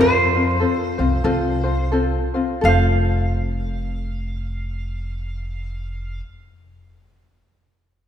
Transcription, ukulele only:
Already playing: C4 A4
0.00 F4 C5
0.35 C4 F4 C5
0.60 C4 F4 A4 C5
0.98 C4 F4 C5
1.24 C4 F4 A4 C5
1.64 C4 F4 C5
1.92 C4 F4 A4 C5
2.34 C4 F4 C5
2.61 C4 A4
2.66 F4 C5

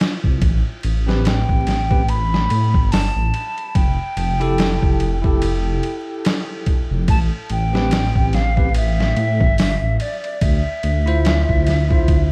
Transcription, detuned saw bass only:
0.24 C2
0.42 A1
0.84 A1
1.49 A1
2.51 A2
2.74 G1
3.16 A1
3.75 F1
4.17 F1
4.83 F1
6.91 F1
7.08 A1
7.50 A1
8.16 A1
9.17 A2
9.41 G1
9.82 A1
10.41 D2
10.84 D2
11.49 D2

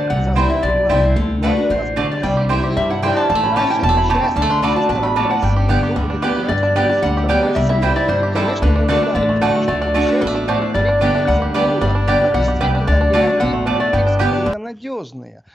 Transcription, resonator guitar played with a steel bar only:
Already playing: C5
0.10 F#5
0.50 E5
0.63 D5
1.03 C5
1.16 A4
1.44 B4
1.71 C5
1.97 C5
2.11 D5
2.24 G5
2.77 E5
2.90 F#5
3.03 G5
3.16 A5
3.30 A5
3.44 B5
3.57 A5
3.70 G5
3.83 A5
3.98 B5
4.11 A5
4.24 G5
4.36 A5
4.50 C6
4.63 B5
4.76 A5
4.90 A5
5.03 B5
5.17 A5
5.30 F#5
5.44 G5
6.22 B4
6.48 D5
6.76 D5
7.02 F#5
7.29 G5
7.55 E5
7.69 E5
7.96 D5
8.09 C5
8.36 A4
8.62 B4
8.89 B4
9.15 D5
9.42 F#5
9.68 D5
9.82 D5
10.08 B4
10.21 A4
10.48 C5
10.74 D5
11.02 D5
11.27 F#5
11.54 B4
11.81 D5
12.08 D5
12.34 F#5
12.61 B4
12.88 D5
13.14 D5
13.40 F#5
13.80 D5
13.93 G5

